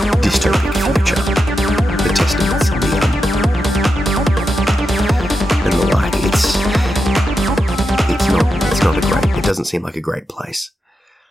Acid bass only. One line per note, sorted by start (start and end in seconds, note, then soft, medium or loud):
0.02 0.14 G#3 loud
0.13 0.23 B3 medium
0.23 0.30 F3 medium
0.33 0.37 G3 loud
0.44 0.56 G3 medium
0.54 0.58 B3 medium
0.64 0.71 D4 medium
0.75 0.87 G3 loud
0.85 0.92 D4 loud
0.96 1.05 G3 medium
1.06 1.12 F3 medium
1.16 1.20 G3 loud
1.27 1.33 G3 loud
1.37 1.43 G#3 medium
1.47 1.54 D4 medium
1.58 1.67 G3 loud
1.68 1.80 G#3 loud
1.78 1.88 B3 medium
1.89 1.95 F3 medium
1.99 2.03 G3 loud
2.09 2.21 G3 medium
2.20 2.24 B3 medium
2.30 2.37 D4 medium
2.40 2.52 G3 loud
2.51 2.57 D4 loud
2.61 2.71 G3 medium
2.71 2.78 F3 medium
2.82 2.86 G3 loud
2.92 2.99 G3 loud
3.02 3.09 G#3 medium
3.13 3.19 D4 medium
3.23 3.33 G3 loud
3.33 3.45 G#3 loud
3.44 3.54 B3 medium
3.54 3.61 F3 medium
3.65 3.68 G3 loud
3.75 3.87 G3 medium
3.85 3.89 B3 medium
3.96 4.02 D4 medium
4.06 4.18 G3 loud
4.16 4.23 D4 loud
4.27 4.36 G3 medium
4.37 4.43 F3 medium
4.47 4.51 G3 loud
4.58 4.64 G3 loud
4.68 4.74 G#3 medium
4.78 4.85 D4 medium
4.89 4.98 G3 loud
4.99 5.11 G#3 loud
5.09 5.19 B3 medium
5.20 5.26 F3 medium
5.30 5.34 D4 medium
5.40 5.44 G3 loud
5.51 5.61 D4 loud
5.61 5.71 G3 medium
5.71 5.75 G3 medium
5.82 5.92 G3 loud
6.02 6.09 F3 medium
6.13 6.17 G3 loud
6.23 6.30 G3 loud
6.33 6.40 G#3 medium
6.44 6.50 D4 medium
6.54 6.64 G3 loud
6.65 6.76 G#3 loud
6.75 6.85 B3 medium
6.85 6.92 F3 medium
6.96 6.99 G3 loud
7.06 7.18 G3 medium
7.16 7.20 B3 medium
7.27 7.33 D4 medium
7.37 7.49 G3 loud
7.47 7.54 D4 loud
7.58 7.67 G3 medium
7.68 7.75 F3 medium
7.78 7.82 G3 loud
7.89 7.95 G3 loud
7.99 8.06 G#3 medium
8.09 8.16 D4 medium
8.20 8.29 G3 loud
8.30 8.42 G#3 loud
8.40 8.50 B3 medium
8.51 8.57 F3 medium
8.61 8.65 G3 loud
8.71 8.83 G3 medium
8.82 8.86 B3 medium
8.92 8.99 D4 medium
9.02 9.14 G3 loud
9.13 9.19 D4 loud
9.23 9.33 G3 medium
9.33 9.40 F3 medium
9.44 9.48 G3 loud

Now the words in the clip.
dystopic future. The testaments and the, um, and the like. It's, it's not, it's not a great, it doesn't seem like a great place